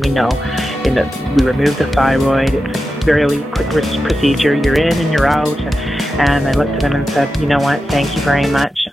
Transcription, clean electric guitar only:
\new Staff \with { instrumentName = "Clean electric guitar" } { \time 4/4 \key b \minor \tempo 4 = 111 r16 <b fis' b' d''>16 <b fis' b' e''>16 r8 <b fis' b' d''>16 r4 <b fis' b' d''>16 r8 <b fis' b' d''>16 <d' fis' a' d''>16 r16 | r16 <d' fis' a' d''>16 <d' fis' a' d''>16 r8 <d' fis' a' d''>16 r4 <d' fis' a' e''>16 r8 <d' fis' a' d''>16 <b fis' a' dis''>16 r16 | r16 <b fis' a' dis''>16 <b fis' a' fis''>16 r8 <b fis' a' dis''>16 r4 <b fis' a' dis''>16 r8 <b fis' a' dis''>16 <b fis' a' dis''>16 r16 | r16 <e' g' cis'' e''>16 <e' g' cis'' e''>16 r8 <e' g' cis'' e''>16 r4 <e' g' cis'' fis''>16 r8 <e' g' cis'' e''>16 <e' g' cis'' e''>16 r16 | }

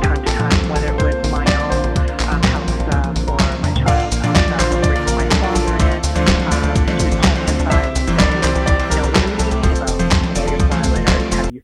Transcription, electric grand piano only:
\new Staff \with { instrumentName = "Electric grand piano" } { \time 4/4 \key bes \lydian \tempo 4 = 125 r1 | r1 | <bes, bes d' f' d''>16 r8 <bes, bes d' f' d''>8. <bes, bes d' f' f''>8. <bes, bes d' f' d''>4 <bes, bes d' f' d''>8. | <d a d' f' c''>16 r8 <d a d' f' c''>8. <d a d' f' d''>8. <d a d' f' c''>4 <d a d' f' c''>8. |
<c g c' e' c''>16 r8 <c g c' e' c''>8. <c g c' e' d''>8. <c g c' e' c''>4 <c g c' e' c''>8. | <a c' f' c''>16 r8 <a c' f' c''>8. <a c' f' d''>8. <a c' f' c''>8. <a c' f' d''>8 <a c' f' c''>8 | }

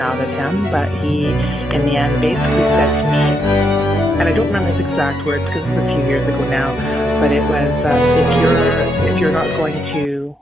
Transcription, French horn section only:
\new Staff \with { instrumentName = "French horn section" } { \time 3/4 \key b \minor \tempo 4 = 161 b4 ais4. r8 | fis4. cis'8 b4 | a2~ a8 fis8 | g4. e'8 d'4 |
cis'2~ cis'8 r8 | fis4. cis'8 b4 | a2~ a8 r8 | \key fis \mixolydian b4 ais4 gis8 e8 |
fis2 r4 | }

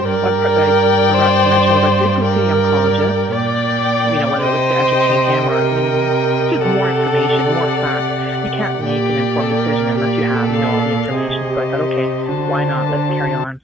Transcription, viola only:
\new Staff \with { instrumentName = "Viola" } { \time 12/8 \key g \minor \tempo 4. = 54 bes'4. c''4. bes'4. d''4. | c''4. bes'4. a'2~ a'8 r8 | g'8. a'16 bes'8 g'8 a'4 aes'8 g'4 fis'8 d'8 fis'8 | }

